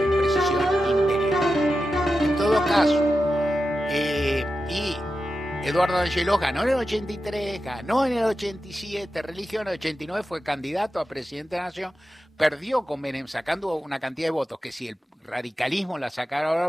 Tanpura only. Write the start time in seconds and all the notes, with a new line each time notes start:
Already playing: A2 D3
0.05 D2
0.51 A2
0.98 D3
1.45 D3
1.92 D2
2.39 A2
2.77 A2
3.23 D3
3.69 D3
4.16 D2
4.60 A2
5.05 D3
5.51 D3
5.97 D2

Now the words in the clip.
de imprecisión, interior. En todo caso, eh, y Eduardo Angelos ganó en el 83, ganó en el 87, religión en el 89, fue candidato a presidente de la Nación, perdió con Menem sacando una cantidad de votos que si el radicalismo la sacara ahora